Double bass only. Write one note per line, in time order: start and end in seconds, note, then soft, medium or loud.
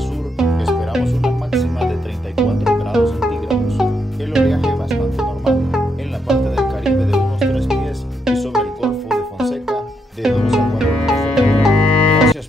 0.00 0.18 C2 medium
0.39 0.81 E2 medium
0.96 1.38 B1 medium
1.52 2.17 E2 medium
2.38 2.80 G#1 medium
2.95 3.37 D#2 medium
3.50 4.14 G#1 medium
4.35 4.77 F1 medium
4.90 5.32 C2 medium
5.45 6.09 F1 medium
6.29 6.72 C2 medium
6.86 7.28 G2 medium
7.42 8.06 C2 medium
10.25 10.68 G#1 medium
10.82 11.03 D#2 medium
11.38 12.01 G#1 loud
12.22 12.32 G#1 medium